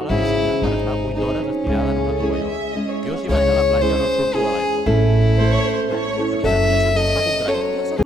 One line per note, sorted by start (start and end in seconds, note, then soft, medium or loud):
0.00 0.10 F#3 medium
0.00 0.11 F#4 medium
0.00 0.11 A4 medium
0.10 0.44 G#1 medium
0.10 0.62 G#2 medium
0.10 0.62 C#3 medium
0.10 0.62 G#3 medium
0.10 0.62 C#4 medium
0.10 0.65 E4 loud
0.10 0.63 E4 medium
0.10 0.64 G#4 medium
0.62 1.30 G#1 loud
0.62 1.15 F#3 soft
0.62 1.15 C4 medium
0.62 1.14 D#4 medium
0.62 1.15 D#4 medium
0.62 1.17 G#4 medium
1.15 1.68 F#3 medium
1.15 1.68 C4 medium
1.15 1.44 D#4 medium
1.15 1.68 D#4 medium
1.15 1.69 G#4 medium
1.43 2.75 C#4 medium
1.67 2.37 C#2 medium
1.67 2.21 C#3 medium
1.67 2.21 G#3 medium
1.67 2.21 C#4 medium
1.67 2.22 E4 medium
1.67 2.23 G#4 medium
1.95 2.07 G#4 medium
2.06 2.20 A4 medium
2.17 2.75 G#3 medium
2.17 2.33 C#5 medium
2.21 2.76 C#4 medium
2.21 2.75 E4 medium
2.21 2.76 G#4 medium
2.33 2.47 D#5 medium
2.46 2.71 E5 medium
2.73 3.27 G#3 medium
2.73 3.28 C#4 medium
2.73 3.29 E4 medium
2.73 2.88 D#5 medium
2.77 3.27 G#4 medium
2.88 3.28 C#5 medium
3.28 3.97 C#2 medium
3.28 3.81 C#3 medium
3.28 3.80 G#3 medium
3.28 3.81 C#4 medium
3.28 3.81 E4 medium
3.28 3.82 G#4 medium
3.28 3.83 C#5 loud
3.81 4.32 G#3 medium
3.81 4.33 C#4 soft
3.81 4.33 E4 medium
3.81 4.33 G#4 medium
3.81 4.37 C5 loud
4.33 4.86 G#3 medium
4.33 4.86 C#4 medium
4.33 4.86 E4 medium
4.33 4.87 G#4 medium
4.33 4.89 G#4 loud
4.86 5.55 A1 loud
4.86 5.39 A3 medium
4.86 5.40 C#4 medium
4.86 5.39 E4 medium
4.86 6.19 E4 medium
4.86 5.41 A4 medium
5.38 5.90 A3 medium
5.38 5.91 C#4 medium
5.38 5.91 E4 medium
5.38 5.92 A4 medium
5.38 5.51 C5 medium
5.52 5.66 C#5 loud
5.68 5.86 C5 loud
5.89 6.18 A3 medium
5.89 6.18 C#4 medium
5.89 6.18 E4 medium
5.89 6.17 A4 medium
5.89 5.93 C5 medium
5.93 6.32 C#5 medium
6.18 6.43 C#4 soft
6.18 6.44 E4 medium
6.18 6.42 A4 medium
6.43 7.11 F#1 loud
6.43 6.94 F#3 medium
6.43 6.94 C#4 medium
6.43 6.95 F#4 loud
6.43 6.95 A4 medium
6.43 6.98 E5 loud
6.95 7.45 F#3 medium
6.95 7.46 C#4 medium
6.95 7.46 F#4 medium
6.95 7.47 A4 medium
6.95 7.50 D#5 loud
7.46 7.98 F#3 medium
7.46 7.98 C#4 medium
7.46 7.98 F#4 medium
7.46 7.99 A4 medium
7.46 7.56 C#5 loud
7.54 7.63 C5 medium
7.61 8.00 C#5 medium
7.98 8.03 G#1 loud
7.98 8.03 G#2 medium
7.98 8.03 D#3 medium
7.98 8.03 G#3 medium
7.98 8.03 C4 medium
7.98 8.03 D#4 medium
7.98 8.03 G#4 loud
7.98 8.03 G#4 medium